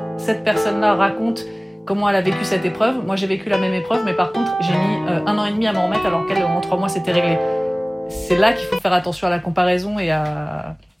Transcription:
0, 0, Header, 1, 2, 480
1, 0, Start_track
1, 0, Key_signature, 1, "minor"
1, 0, Tempo, 917431
1, 768, Tempo, 859599
1, 1248, Time_signature, 3, 2, 24, 8
1, 1248, Tempo, 804290
1, 3648, Tempo, 786370
1, 5136, End_track
2, 0, Start_track
2, 0, Title_t, "Lute"
2, 0, Program_c, 0, 24
2, 0, Note_on_c, 0, 45, 54
2, 0, Note_on_c, 0, 52, 47
2, 0, Note_on_c, 0, 60, 47
2, 0, Note_on_c, 0, 68, 86
2, 259, Note_off_c, 0, 45, 0
2, 264, Note_off_c, 0, 52, 0
2, 266, Note_off_c, 0, 68, 0
2, 269, Note_off_c, 0, 60, 0
2, 272, Note_on_c, 0, 45, 52
2, 280, Note_on_c, 0, 52, 41
2, 288, Note_on_c, 0, 60, 45
2, 293, Note_on_c, 0, 69, 58
2, 750, Note_off_c, 0, 69, 0
2, 1199, Note_off_c, 0, 52, 0
2, 1206, Note_on_c, 0, 52, 61
2, 1216, Note_off_c, 0, 45, 0
2, 1220, Note_on_c, 0, 55, 48
2, 1224, Note_off_c, 0, 60, 0
2, 1243, Note_on_c, 0, 59, 84
2, 1946, Note_off_c, 0, 59, 0
2, 1966, Note_on_c, 0, 71, 82
2, 2197, Note_off_c, 0, 71, 0
2, 2210, Note_on_c, 0, 69, 79
2, 2436, Note_off_c, 0, 69, 0
2, 2451, Note_on_c, 0, 67, 76
2, 2637, Note_off_c, 0, 52, 0
2, 2644, Note_off_c, 0, 55, 0
2, 2651, Note_on_c, 0, 51, 58
2, 2663, Note_on_c, 0, 54, 50
2, 2677, Note_off_c, 0, 67, 0
2, 2678, Note_on_c, 0, 59, 50
2, 2687, Note_on_c, 0, 63, 85
2, 3266, Note_off_c, 0, 63, 0
2, 3288, Note_on_c, 0, 64, 70
2, 3404, Note_off_c, 0, 64, 0
2, 3407, Note_on_c, 0, 66, 86
2, 3608, Note_off_c, 0, 51, 0
2, 3613, Note_on_c, 0, 40, 54
2, 3615, Note_off_c, 0, 54, 0
2, 3622, Note_off_c, 0, 59, 0
2, 3626, Note_on_c, 0, 52, 47
2, 3638, Note_off_c, 0, 66, 0
2, 3642, Note_on_c, 0, 59, 49
2, 3652, Note_on_c, 0, 67, 85
2, 4087, Note_on_c, 0, 45, 62
2, 4097, Note_off_c, 0, 52, 0
2, 4098, Note_off_c, 0, 40, 0
2, 4104, Note_on_c, 0, 52, 51
2, 4113, Note_off_c, 0, 59, 0
2, 4113, Note_off_c, 0, 67, 0
2, 4120, Note_on_c, 0, 57, 52
2, 4131, Note_on_c, 0, 60, 85
2, 4820, Note_off_c, 0, 60, 0
2, 4841, Note_on_c, 0, 72, 96
2, 5077, Note_off_c, 0, 72, 0
2, 5096, Note_on_c, 0, 71, 89
2, 5136, Note_off_c, 0, 45, 0
2, 5136, Note_off_c, 0, 52, 0
2, 5136, Note_off_c, 0, 57, 0
2, 5136, Note_off_c, 0, 71, 0
2, 5136, End_track
0, 0, End_of_file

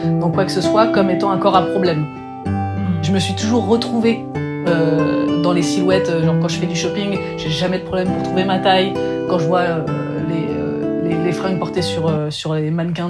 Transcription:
0, 0, Header, 1, 2, 480
1, 0, Start_track
1, 0, Tempo, 609137
1, 506, Time_signature, 3, 2, 24, 8
1, 2421, Tempo, 628272
1, 5301, Tempo, 606061
1, 7701, Tempo, 628272
1, 9458, End_track
2, 0, Start_track
2, 0, Title_t, "Steel-string acoustic guitar"
2, 0, Program_c, 0, 25
2, 0, Note_on_c, 0, 55, 61
2, 0, Note_on_c, 0, 64, 48
2, 0, Note_on_c, 0, 67, 67
2, 22, Note_on_c, 0, 52, 56
2, 258, Note_off_c, 0, 52, 0
2, 262, Note_on_c, 0, 50, 66
2, 475, Note_off_c, 0, 64, 0
2, 501, Note_on_c, 0, 64, 113
2, 505, Note_off_c, 0, 50, 0
2, 507, Note_on_c, 0, 48, 69
2, 508, Note_off_c, 0, 67, 0
2, 743, Note_off_c, 0, 55, 0
2, 746, Note_on_c, 0, 55, 68
2, 1213, Note_on_c, 0, 71, 112
2, 1455, Note_off_c, 0, 71, 0
2, 1458, Note_off_c, 0, 64, 0
2, 1459, Note_on_c, 0, 69, 95
2, 1703, Note_on_c, 0, 67, 42
2, 1907, Note_off_c, 0, 48, 0
2, 1910, Note_off_c, 0, 67, 0
2, 1933, Note_on_c, 0, 43, 81
2, 1935, Note_off_c, 0, 69, 0
2, 1938, Note_on_c, 0, 67, 84
2, 2172, Note_off_c, 0, 55, 0
2, 2181, Note_on_c, 0, 55, 61
2, 2418, Note_off_c, 0, 67, 0
2, 2427, Note_on_c, 0, 67, 68
2, 2672, Note_on_c, 0, 62, 49
2, 2904, Note_off_c, 0, 43, 0
2, 2912, Note_on_c, 0, 47, 53
2, 3148, Note_off_c, 0, 47, 0
2, 3151, Note_on_c, 0, 48, 53
2, 3367, Note_off_c, 0, 62, 0
2, 3393, Note_off_c, 0, 48, 0
2, 3394, Note_off_c, 0, 55, 0
2, 3395, Note_off_c, 0, 67, 0
2, 3395, Note_on_c, 0, 50, 78
2, 3396, Note_on_c, 0, 69, 92
2, 3639, Note_on_c, 0, 71, 106
2, 3642, Note_on_c, 0, 62, 58
2, 3877, Note_off_c, 0, 71, 0
2, 3883, Note_on_c, 0, 72, 94
2, 4105, Note_off_c, 0, 72, 0
2, 4108, Note_on_c, 0, 74, 104
2, 4115, Note_off_c, 0, 69, 0
2, 4347, Note_off_c, 0, 74, 0
2, 4352, Note_on_c, 0, 48, 55
2, 4357, Note_on_c, 0, 74, 86
2, 4581, Note_off_c, 0, 50, 0
2, 4588, Note_off_c, 0, 48, 0
2, 4588, Note_off_c, 0, 74, 0
2, 4589, Note_on_c, 0, 50, 61
2, 4591, Note_on_c, 0, 71, 97
2, 4801, Note_off_c, 0, 62, 0
2, 4827, Note_off_c, 0, 50, 0
2, 4832, Note_on_c, 0, 52, 79
2, 5064, Note_on_c, 0, 55, 61
2, 5285, Note_off_c, 0, 71, 0
2, 5294, Note_on_c, 0, 71, 85
2, 5541, Note_off_c, 0, 71, 0
2, 5545, Note_on_c, 0, 69, 102
2, 5787, Note_off_c, 0, 69, 0
2, 5791, Note_on_c, 0, 71, 80
2, 6259, Note_off_c, 0, 71, 0
2, 6262, Note_on_c, 0, 67, 97
2, 6267, Note_off_c, 0, 55, 0
2, 6278, Note_on_c, 0, 48, 80
2, 6284, Note_on_c, 0, 55, 55
2, 6287, Note_on_c, 0, 64, 56
2, 6505, Note_off_c, 0, 55, 0
2, 6514, Note_on_c, 0, 55, 68
2, 6968, Note_off_c, 0, 67, 0
2, 6972, Note_on_c, 0, 71, 110
2, 7218, Note_off_c, 0, 64, 0
2, 7227, Note_on_c, 0, 64, 46
2, 7467, Note_on_c, 0, 67, 44
2, 7587, Note_off_c, 0, 52, 0
2, 7675, Note_off_c, 0, 64, 0
2, 7676, Note_off_c, 0, 67, 0
2, 7678, Note_off_c, 0, 48, 0
2, 7696, Note_off_c, 0, 71, 0
2, 7701, Note_on_c, 0, 69, 90
2, 7705, Note_off_c, 0, 55, 0
2, 7705, Note_on_c, 0, 50, 80
2, 7937, Note_on_c, 0, 57, 66
2, 8172, Note_on_c, 0, 66, 68
2, 8428, Note_on_c, 0, 64, 49
2, 8648, Note_off_c, 0, 69, 0
2, 8651, Note_on_c, 0, 67, 76
2, 8656, Note_off_c, 0, 64, 0
2, 8665, Note_on_c, 0, 64, 43
2, 8889, Note_off_c, 0, 67, 0
2, 8892, Note_on_c, 0, 69, 82
2, 9111, Note_off_c, 0, 57, 0
2, 9116, Note_off_c, 0, 64, 0
2, 9137, Note_off_c, 0, 69, 0
2, 9139, Note_off_c, 0, 66, 0
2, 9142, Note_off_c, 0, 50, 0
2, 9148, Note_on_c, 0, 43, 67
2, 9152, Note_on_c, 0, 71, 93
2, 9383, Note_on_c, 0, 55, 57
2, 9384, Note_off_c, 0, 71, 0
2, 9387, Note_on_c, 0, 69, 82
2, 9458, Note_off_c, 0, 43, 0
2, 9458, Note_off_c, 0, 55, 0
2, 9458, Note_off_c, 0, 69, 0
2, 9458, End_track
0, 0, End_of_file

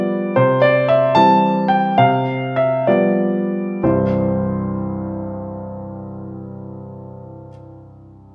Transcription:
0, 0, Header, 1, 2, 480
1, 0, Start_track
1, 0, Key_signature, 0, "major"
1, 0, Tempo, 528169
1, 330, Time_signature, 6, 3, 24, 8
1, 1295, Tempo, 569801
1, 2255, Tempo, 637620
1, 6604, End_track
2, 0, Start_track
2, 0, Title_t, "Grand piano"
2, 0, Program_c, 0, 0
2, 0, Note_on_c, 0, 53, 35
2, 0, Note_on_c, 0, 55, 35
2, 0, Note_on_c, 0, 59, 38
2, 0, Note_on_c, 0, 74, 64
2, 298, Note_off_c, 0, 53, 0
2, 300, Note_off_c, 0, 59, 0
2, 301, Note_off_c, 0, 55, 0
2, 327, Note_on_c, 0, 72, 63
2, 329, Note_off_c, 0, 74, 0
2, 332, Note_on_c, 0, 48, 51
2, 525, Control_c, 0, 64, 127
2, 560, Note_on_c, 0, 74, 69
2, 567, Note_off_c, 0, 72, 0
2, 804, Note_off_c, 0, 74, 0
2, 804, Note_on_c, 0, 76, 67
2, 1029, Note_off_c, 0, 48, 0
2, 1043, Note_on_c, 0, 81, 83
2, 1048, Note_off_c, 0, 76, 0
2, 1051, Note_on_c, 0, 52, 37
2, 1053, Note_on_c, 0, 55, 37
2, 1058, Note_on_c, 0, 60, 40
2, 1062, Control_c, 0, 64, 0
2, 1513, Note_on_c, 0, 79, 61
2, 1521, Note_off_c, 0, 81, 0
2, 1728, Note_off_c, 0, 52, 0
2, 1729, Note_off_c, 0, 55, 0
2, 1731, Note_off_c, 0, 60, 0
2, 1755, Note_off_c, 0, 79, 0
2, 1761, Note_on_c, 0, 77, 70
2, 1763, Note_on_c, 0, 48, 51
2, 1972, Control_c, 0, 64, 127
2, 2254, Note_off_c, 0, 77, 0
2, 2254, Note_on_c, 0, 76, 60
2, 2464, Note_off_c, 0, 48, 0
2, 2483, Note_off_c, 0, 76, 0
2, 2487, Note_on_c, 0, 74, 52
2, 2490, Control_c, 0, 64, 0
2, 2493, Note_on_c, 0, 53, 31
2, 2494, Note_on_c, 0, 55, 32
2, 2498, Note_on_c, 0, 59, 34
2, 3191, Note_off_c, 0, 53, 0
2, 3192, Note_off_c, 0, 55, 0
2, 3194, Note_off_c, 0, 59, 0
2, 3207, Note_on_c, 0, 36, 36
2, 3211, Note_on_c, 0, 43, 31
2, 3212, Note_on_c, 0, 52, 32
2, 3214, Note_on_c, 0, 72, 39
2, 3216, Note_on_c, 0, 60, 30
2, 3218, Note_off_c, 0, 74, 0
2, 3218, Note_on_c, 0, 55, 30
2, 3221, Note_on_c, 0, 64, 31
2, 3364, Control_c, 0, 64, 127
2, 5957, Note_off_c, 0, 36, 0
2, 5961, Note_off_c, 0, 43, 0
2, 5961, Note_off_c, 0, 52, 0
2, 5964, Note_off_c, 0, 72, 0
2, 5966, Note_off_c, 0, 60, 0
2, 5968, Note_off_c, 0, 55, 0
2, 5970, Note_off_c, 0, 64, 0
2, 6604, End_track
0, 0, End_of_file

